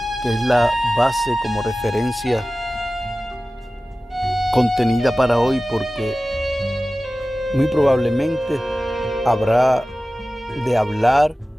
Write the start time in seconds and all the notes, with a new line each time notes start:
Already playing: G#5
0.55 A#5
1.44 G#5
2.26 F#5
2.32 F5
4.12 F#5
5.03 D#5
5.98 C#5
7.04 C5
8.28 A#3 C5
9.59 A#4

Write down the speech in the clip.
que es la base como referencia contenida para hoy porque muy probablemente habrá de hablar